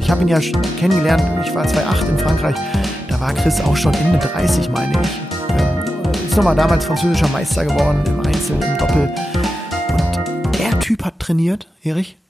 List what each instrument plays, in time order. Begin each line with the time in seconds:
Already playing: fm electric piano A3 A#3 F4
0.08 analog synth bass F2, fm electric piano D#3 A#3 C4 F4, kick, closed hi-hat, tambourine, cowbell
0.36 analog synth bass F3, closed hi-hat, tambourine
0.53 analog synth bass F3, tonewheel organ D#4 F4 A#4, kick, closed hi-hat
0.63 snare, closed hi-hat, tambourine, cowbell
0.90 analog synth bass F2, tonewheel organ D#4 F4 A#4, grand piano D#5, open hi-hat, tambourine
1.09 analog synth bass F2, grand piano F5, kick, closed hi-hat
1.18 analog synth bass F2, kick, closed hi-hat, tambourine, cowbell
1.36 tonewheel organ D#4 F4 A#4
1.45 fm electric piano D#3 A#3 C4 D#4, closed hi-hat
1.53 fm electric piano F4
1.64 analog synth bass D#2, grand piano D#5, kick, closed hi-hat
1.73 analog synth bass F2, snare, closed hi-hat, tambourine, cowbell
1.92 analog synth bass F2, tonewheel organ D#4 F4 A#4, kick
2.01 analog synth bass G1, fm electric piano D3 G3 A3 F4, grand piano D5, closed hi-hat, tambourine
2.08 fm electric piano A#3
2.18 tonewheel organ F4 G4 A#4, grand piano D#5, closed hi-hat
2.28 tonewheel organ F4 G4 A#4, kick, closed hi-hat, tambourine, cowbell
2.55 analog synth bass G2, grand piano G5, closed hi-hat, tambourine
2.74 analog synth bass G2, kick, closed hi-hat
2.83 snare, closed hi-hat, tambourine, cowbell
3.11 analog synth bass D2, kick, open hi-hat, tambourine
3.29 analog synth bass D2, closed hi-hat
3.37 analog synth bass G1, grand piano F5, kick, closed hi-hat, tambourine, cowbell
3.57 snare
3.66 fm electric piano D3 G3 A#3 F4, kick, closed hi-hat
3.84 analog synth bass G1, grand piano G5, kick, closed hi-hat
3.93 analog synth bass F1, grand piano F5, snare, closed hi-hat, tambourine, cowbell
4.05 grand piano D#5
4.11 analog synth bass F1, grand piano F5
4.18 tonewheel organ F4 G4 A#4, grand piano C#5 D5, closed hi-hat, tambourine
4.39 analog synth bass E1, grand piano D#5, closed hi-hat
4.48 analog synth bass F2, fm electric piano D#3 A#3 C4 F4, kick, closed hi-hat, tambourine, cowbell
4.76 analog synth bass F3, grand piano G5, closed hi-hat, tambourine
4.94 analog synth bass F3, tonewheel organ D#4 F4 A#4, kick, closed hi-hat
5.03 snare, closed hi-hat, tambourine, cowbell
5.31 analog synth bass F2, tonewheel organ D#4 F4 A#4, open hi-hat, tambourine
5.49 analog synth bass F2, grand piano F5, kick, closed hi-hat
5.58 analog synth bass F2, grand piano D#5, kick, closed hi-hat, tambourine, cowbell
5.77 tonewheel organ D#4 F4 A#4
5.86 fm electric piano D#3 A#3 C4 F4, closed hi-hat
6.04 analog synth bass D#2, kick, closed hi-hat
6.14 analog synth bass F2, snare, closed hi-hat, tambourine, cowbell
6.32 analog synth bass F2, tonewheel organ D#4 F4 A#4, kick
6.40 analog synth bass G1, fm electric piano D3 G3 A#3 F4, grand piano D5, closed hi-hat, tambourine
6.59 tonewheel organ F4 G4 A#4, grand piano D#5, closed hi-hat
6.68 tonewheel organ F4 G4 A#4, kick, closed hi-hat, tambourine, cowbell
6.90 grand piano A5
6.96 analog synth bass G2, grand piano G5, closed hi-hat, tambourine
7.14 analog synth bass G2, kick, closed hi-hat
7.23 snare, closed hi-hat, tambourine, cowbell
7.51 analog synth bass D2, kick, open hi-hat, tambourine
7.69 analog synth bass D2, grand piano F5, closed hi-hat
7.79 analog synth bass G1, grand piano D5, kick, closed hi-hat, tambourine, cowbell
8.06 fm electric piano D3 G3 A#3 F4, kick, closed hi-hat
8.24 analog synth bass G1, kick, closed hi-hat
8.33 analog synth bass F1, snare, closed hi-hat, tambourine, cowbell
8.52 analog synth bass F1
8.61 tonewheel organ F4 G4 A#4, grand piano F5, closed hi-hat, tambourine
8.79 analog synth bass E1, grand piano F5, closed hi-hat
8.88 analog synth bass F2, fm electric piano D#3 A#3 C4 F4, kick, closed hi-hat, tambourine, cowbell
9.16 analog synth bass F3, grand piano G5, closed hi-hat, tambourine
9.34 analog synth bass F3, tonewheel organ D#4 F4 A#4, kick, closed hi-hat
9.44 grand piano A5, snare, closed hi-hat, tambourine, cowbell
9.71 analog synth bass F2, tonewheel organ D#4 F4 A#4, grand piano F5, open hi-hat, tambourine
9.89 analog synth bass F2, kick, closed hi-hat
9.98 analog synth bass F2, kick, closed hi-hat, tambourine, cowbell
10.17 tonewheel organ D#4 F4 A#4
10.26 fm electric piano D#3 A#3 C4 F4, closed hi-hat
10.44 analog synth bass D#2, kick, closed hi-hat
10.53 analog synth bass F2, snare, closed hi-hat, tambourine, cowbell
10.72 analog synth bass F2, tonewheel organ D#4 F4 A#4, kick